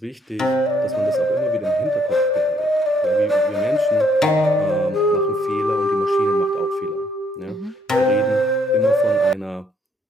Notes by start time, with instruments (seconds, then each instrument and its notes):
0.39 koto C3, shakuhachi C5
0.67 shakuhachi D5 D#5
0.91 shakuhachi D#5
1.15 shakuhachi C5
1.38 shakuhachi D5
1.63 shakuhachi D#5
1.86 shakuhachi D5
2.10 shakuhachi C5
2.33 shakuhachi D5
2.58 shakuhachi D#5
2.82 shakuhachi D5 D#5
3.05 shakuhachi C5
3.29 shakuhachi D5
3.53 shakuhachi D#5
3.76 shakuhachi D5
4.01 shakuhachi C5
4.22 koto D#3, shakuhachi G5
4.28 shakuhachi D#5
4.45 shakuhachi D5
4.70 shakuhachi C5
4.93 shakuhachi G#4
5.15 shakuhachi G4
7.89 koto C3, shakuhachi C5
8.81 shakuhachi D5